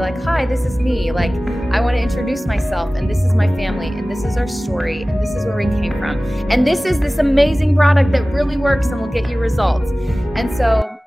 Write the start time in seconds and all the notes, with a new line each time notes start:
Already playing: D#3 F#3 B3 D#4 F#4 B4 C#5 A#5
0.09 shaker
0.24 B1, kick, shaker
0.35 B4, finger snap, shaker
0.64 B1, kick, shaker
0.79 high conga, claves, shaker
0.90 F#1 A#4, shaker
1.18 F#3 B3 D#4 A#4, kick, shaker
1.32 F#1 G#4, shaker
1.46 F#3 B3 D#4 A#4, finger snap, high conga, shaker
1.62 B1, claves
1.73 A#4, shaker
1.91 shaker
2.00 F#1 F#3 C#4 D#4 C#5, shaker
2.05 A#4
2.17 high conga
2.31 shaker
2.46 F#1, kick, shaker
2.57 D#5, finger snap, shaker
2.86 F#1, shaker
3.01 kick, high conga, claves, shaker
3.14 F#2, shaker
3.40 F#3 C#4 D#4 A#4, shaker
3.56 D#1, shaker
3.68 G#3 B3 F#4 A#4, finger snap, high conga, shaker
3.84 G#1
3.97 B2 G#3, claves, shaker
4.13 shaker
4.22 G#1 G#3 B3 F#4 F#5, kick, shaker
4.26 A#4
4.39 high conga
4.53 shaker
4.68 G#1, kick, shaker
4.80 finger snap, shaker
5.08 G#1 D#5, kick, shaker
5.23 high conga, claves, shaker
5.30 D#5
5.36 G#2 C#5, shaker
5.62 G#3 B3 F#4 A#4, kick, shaker
5.79 F#1, shaker
5.90 F#3 C#4 D#4 A#4 B4, finger snap, high conga, shaker
6.06 F#1, claves
6.18 D#3 C#4 C#5, shaker
6.35 shaker
6.44 F#1 F#3 C#4 D#4 C#5, shaker
6.49 A#4
6.62 high conga
6.75 shaker
6.90 F#1, kick, shaker
7.02 A#4, finger snap, shaker
7.30 F#1, shaker
7.45 kick, high conga, claves, shaker
7.58 F#2, shaker
7.86 shaker
7.99 C#2 F#3 C#4 D#4, shaker
8.03 A#4
8.13 finger snap, high conga, shaker
8.28 F#1
8.41 claves, shaker
8.57 shaker
8.67 B1 F#3 B3 D#4 F#4 C#5, kick, shaker
8.71 B4
8.85 high conga
8.98 shaker
9.12 B1, kick, shaker
9.24 B4, finger snap, shaker
9.53 B1, kick, shaker
9.68 high conga, claves, shaker
9.80 F#1 A#4, shaker
10.07 F#3 B3 D#4 A#4, kick, shaker
10.23 F#1 G#4, shaker
10.35 F#3 B3 D#4 A#4, finger snap, high conga, shaker
10.51 B1, claves
10.64 A#4, shaker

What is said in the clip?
like, "Hi, this is me. Like I want to introduce myself and this is my family and this is our story and this is where we came from. And this is this amazing product that really works and will get you results." And so